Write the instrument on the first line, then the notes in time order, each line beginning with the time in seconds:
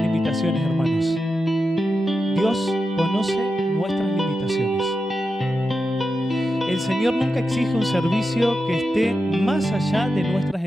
clean electric guitar
Already playing: A2 E4 C5
0.25 C4
0.56 E3
0.86 E4
1.17 E3
1.47 E4
1.78 G3
2.07 D4
2.38 B4
2.68 G4
2.99 B4
3.28 G4
3.59 G3
3.89 D4
4.19 B4
4.50 G4
4.80 B4
5.10 G4
5.41 C3
5.71 C4
6.01 B4
6.30 E4
6.61 B4
6.91 E4
7.21 C3
7.51 C4
7.82 B4
8.12 E4
8.42 B4
8.73 E4
9.03 G2
9.34 G3
9.64 D3
9.94 B3
10.24 D3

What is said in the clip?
limitaciones, hermanos. Dios conoce nuestras limitaciones. El Señor nunca exige un servicio que esté más allá de nuestras